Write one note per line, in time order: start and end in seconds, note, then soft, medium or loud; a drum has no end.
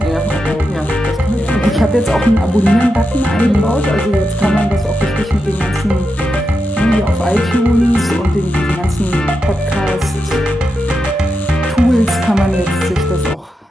0.00 0.48 G1 medium
0.00 0.05 D5 medium
0.00 bombo low medium
0.00 bombo rim medium
0.00 long guiro medium
0.15 0.29 D5 medium
0.30 0.51 D4 medium
0.30 0.51 G4 medium
0.30 0.52 A#4 medium
0.30 0.35 C5 medium
0.30 bombo rim medium
0.30 high conga medium
0.30 short guiro medium
0.45 0.59 A#4 medium
0.45 bombo rim medium
0.45 high conga medium
0.45 short guiro medium
0.60 0.84 D2 medium
0.60 0.65 G4 medium
0.60 bombo low medium
0.60 bombo rim medium
0.60 long guiro medium
0.74 0.90 G4 medium
0.89 1.12 G1 medium
0.89 1.10 D4 medium
0.89 1.10 G4 medium
0.89 1.16 A#4 medium
0.89 1.11 A#4 medium
0.89 bombo rim medium
0.89 high conga medium
0.89 short guiro medium
1.04 bombo rim medium
1.04 short guiro medium
1.18 1.66 C2 medium
1.18 1.33 C5 medium
1.18 bombo low medium
1.18 bombo rim medium
1.18 long guiro medium
1.33 1.48 A#4 medium
1.48 1.69 D#4 medium
1.48 1.69 G4 medium
1.48 1.62 C5 medium
1.48 1.69 C5 medium
1.48 bombo rim medium
1.48 high conga medium
1.48 short guiro medium
1.63 2.10 D5 medium
1.63 bombo rim medium
1.63 high conga medium
1.63 short guiro medium
1.78 2.01 G2 medium
1.78 bombo low medium
1.78 bombo rim medium
1.78 long guiro medium
2.06 2.31 C2 medium
2.06 2.27 D#4 medium
2.06 2.28 G4 medium
2.06 2.28 C5 medium
2.06 2.21 C5 medium
2.06 bombo rim medium
2.06 high conga medium
2.06 short guiro medium
2.22 2.50 C5 medium
2.22 bombo rim medium
2.22 short guiro medium
2.37 2.84 F2 medium
2.37 bombo low medium
2.37 bombo rim medium
2.37 long guiro medium
2.51 2.56 C5 medium
2.66 2.86 C4 medium
2.66 2.87 F4 medium
2.66 2.87 A4 medium
2.66 2.94 F5 medium
2.66 bombo rim medium
2.66 high conga medium
2.66 short guiro medium
2.80 bombo rim medium
2.80 short guiro medium
2.95 3.19 C2 medium
2.95 3.01 D5 medium
2.95 bombo low medium
2.95 bombo rim medium
2.95 long guiro medium
3.11 3.40 C5 medium
3.25 3.49 F2 loud
3.25 3.46 C4 medium
3.25 3.46 F4 medium
3.25 3.46 A4 medium
3.25 bombo rim medium
3.25 high conga medium
3.25 short guiro medium
3.39 3.45 A#4 medium
3.39 bombo rim medium
3.39 short guiro medium
3.54 4.02 D2 medium
3.54 3.96 A4 medium
3.54 bombo low medium
3.54 bombo rim medium
3.54 long guiro medium
3.83 4.05 D4 medium
3.83 4.05 F4 medium
3.83 4.05 A4 medium
3.83 bombo rim medium
3.83 high conga medium
3.83 short guiro medium
3.98 4.12 C5 medium
3.98 bombo rim medium
3.98 short guiro medium
4.13 4.37 A1 medium
4.13 4.54 D5 medium
4.13 bombo low medium
4.13 bombo rim medium
4.13 long guiro medium
4.42 4.66 D2 loud
4.42 4.63 D4 medium
4.42 4.64 F4 medium
4.42 4.64 A4 medium
4.42 bombo rim medium
4.42 high conga medium
4.42 short guiro medium
4.57 4.72 F5 medium
4.57 bombo rim medium
4.57 short guiro medium
4.71 5.19 G1 medium
4.71 4.77 D5 medium
4.71 bombo low medium
4.71 bombo rim medium
4.71 long guiro medium
4.86 5.00 D5 medium
5.01 5.22 D4 medium
5.01 5.22 G4 medium
5.01 5.23 A#4 medium
5.01 5.17 C5 medium
5.01 bombo rim medium
5.01 high conga medium
5.01 short guiro medium
5.16 5.31 A#4 medium
5.16 bombo rim medium
5.16 short guiro medium
5.31 5.54 D2 medium
5.31 5.45 G4 medium
5.31 bombo low medium
5.31 bombo rim medium
5.31 long guiro medium
5.46 5.51 G4 medium
5.60 5.84 G1 loud
5.60 5.81 D4 medium
5.60 5.81 G4 medium
5.60 5.81 A#4 medium
5.60 5.90 A#4 medium
5.60 bombo rim medium
5.60 high conga medium
5.60 short guiro medium
5.75 bombo rim medium
5.75 short guiro medium
5.90 6.37 C2 medium
5.90 6.05 C5 medium
5.90 bombo low medium
5.90 bombo rim medium
5.90 long guiro medium
6.06 6.11 A#4 medium
6.17 6.39 D#4 medium
6.17 6.39 G4 medium
6.17 6.40 C5 medium
6.17 6.34 C5 medium
6.17 bombo rim medium
6.17 high conga medium
6.17 short guiro medium
6.33 6.89 D5 medium
6.33 bombo rim medium
6.33 high conga medium
6.33 short guiro medium
6.48 6.72 G2 medium
6.48 bombo low medium
6.48 bombo rim medium
6.48 long guiro medium
6.77 7.01 C2 loud
6.77 6.98 D#4 medium
6.77 6.98 G4 medium
6.77 6.99 C5 medium
6.77 bombo rim medium
6.77 high conga medium
6.77 short guiro medium
6.92 7.08 D#5 medium
6.92 bombo rim medium
6.92 short guiro medium
7.07 7.55 F2 medium
7.07 7.21 C5 medium
7.07 bombo low medium
7.07 bombo rim medium
7.07 long guiro medium
7.22 7.27 C5 medium
7.36 7.57 C4 medium
7.36 7.57 F4 medium
7.36 7.58 A4 medium
7.36 7.43 A#4 medium
7.36 bombo rim medium
7.36 high conga medium
7.36 short guiro medium
7.51 7.79 A4 medium
7.51 bombo rim medium
7.51 short guiro medium
7.66 7.90 C2 medium
7.66 bombo low medium
7.66 bombo rim medium
7.66 long guiro medium
7.81 8.08 G4 medium
7.95 8.19 F2 loud
7.95 8.16 C4 medium
7.95 8.16 F4 medium
7.95 8.17 A4 medium
7.95 bombo rim medium
7.95 high conga medium
7.95 short guiro medium
8.10 9.09 F4 medium
8.10 bombo rim medium
8.10 short guiro medium
8.25 8.72 D2 medium
8.25 bombo low medium
8.25 bombo rim medium
8.25 long guiro medium
8.54 8.75 D4 medium
8.54 8.75 F4 medium
8.54 8.75 A4 medium
8.54 bombo rim medium
8.54 high conga medium
8.54 short guiro medium
8.69 bombo rim medium
8.69 high conga medium
8.69 short guiro medium
8.84 9.07 A1 medium
8.84 bombo low medium
8.84 bombo rim medium
8.84 long guiro medium
9.13 9.37 D2 loud
9.13 9.34 D4 medium
9.13 9.34 F4 medium
9.13 9.34 A4 medium
9.13 bombo rim medium
9.13 high conga medium
9.13 short guiro medium
9.28 9.34 F5 medium
9.28 bombo rim medium
9.28 short guiro medium
9.42 9.90 G1 medium
9.42 9.48 D5 medium
9.42 bombo low medium
9.42 bombo rim medium
9.42 high timbale medium
9.42 long guiro medium
9.58 9.72 D5 medium
9.72 9.92 D4 medium
9.72 9.93 G4 medium
9.72 9.93 A#4 medium
9.72 9.87 C5 medium
9.72 bombo rim medium
9.72 high conga medium
9.72 high timbale medium
9.72 short guiro medium
9.87 10.02 A#4 medium
9.87 bombo rim medium
9.87 high conga medium
9.87 high timbale medium
9.87 short guiro medium
10.01 10.25 D2 medium
10.01 10.16 G4 medium
10.01 bombo low medium
10.01 bombo rim medium
10.01 high timbale medium
10.01 long guiro medium
10.17 10.30 G4 medium
10.30 10.55 G1 medium
10.30 10.51 D4 medium
10.30 10.52 G4 medium
10.30 10.61 A#4 medium
10.30 10.52 A#4 medium
10.30 bombo rim medium
10.30 high conga medium
10.30 high timbale medium
10.30 low timbale medium
10.30 short guiro medium
10.46 bombo rim medium
10.46 high timbale medium
10.46 short guiro medium
10.61 11.08 C2 medium
10.61 10.66 C5 medium
10.61 bombo low medium
10.61 bombo rim medium
10.61 high timbale medium
10.61 long guiro medium
10.76 10.89 A#4 medium
10.88 11.09 D#4 medium
10.88 11.10 G4 medium
10.88 11.10 C5 medium
10.88 11.04 C5 medium
10.88 bombo rim medium
10.88 high conga medium
10.88 high timbale medium
10.88 short guiro medium
11.04 11.60 D5 medium
11.04 bombo rim medium
11.04 high timbale medium
11.04 short guiro medium
11.19 11.43 G2 medium
11.19 bombo low medium
11.19 bombo rim medium
11.19 high timbale medium
11.19 long guiro medium
11.49 11.72 D#2 loud
11.49 11.69 D#4 medium
11.49 11.70 G4 medium
11.49 11.70 C5 medium
11.49 bombo low medium
11.49 bombo rim medium
11.49 high conga medium
11.49 high timbale medium
11.49 short guiro medium
11.63 11.91 C5 loud
11.63 bombo rim medium
11.63 high timbale medium
11.63 short guiro medium
11.78 12.25 F2 medium
11.78 bombo low medium
11.78 bombo rim medium
11.78 high timbale medium
11.78 long guiro medium
11.94 11.99 C5 medium
12.07 12.28 C4 medium
12.07 12.28 F4 medium
12.07 12.28 A4 medium
12.07 12.35 F5 medium
12.07 bombo rim medium
12.07 high conga medium
12.07 high timbale medium
12.07 short guiro medium
12.22 bombo rim medium
12.22 high timbale medium
12.22 short guiro medium
12.37 12.61 C2 medium
12.37 12.43 D5 medium
12.37 bombo low medium
12.37 bombo rim medium
12.37 high timbale medium
12.37 long guiro medium
12.53 12.80 C5 medium
12.66 12.90 F2 loud
12.66 12.87 C4 medium
12.66 12.87 F4 medium
12.66 12.87 A4 medium
12.66 bombo rim medium
12.66 high conga medium
12.66 high timbale medium
12.66 short guiro medium
12.81 12.86 A#4 medium
12.81 bombo rim medium
12.81 high timbale medium
12.81 short guiro medium
12.96 13.35 D2 medium
12.96 13.35 A4 medium
12.96 bombo low medium
12.96 bombo rim medium
12.96 high timbale medium
12.96 long guiro medium
13.24 13.35 D4 medium
13.24 13.35 F4 medium
13.24 13.35 A4 medium
13.24 bombo rim medium
13.24 high conga medium
13.24 high timbale medium
13.24 short guiro medium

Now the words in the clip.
Ja, okay. Ja, das kann natürlich Ja, und ich habe jetzt auch einen Abonnieren-Button eingebaut. Also jetzt kann Mhm. man das auch richtig mit den ganzen, ne, hier auf iTunes und den, diesen ganzen Podcast-Tools kann man jetzt sich das auch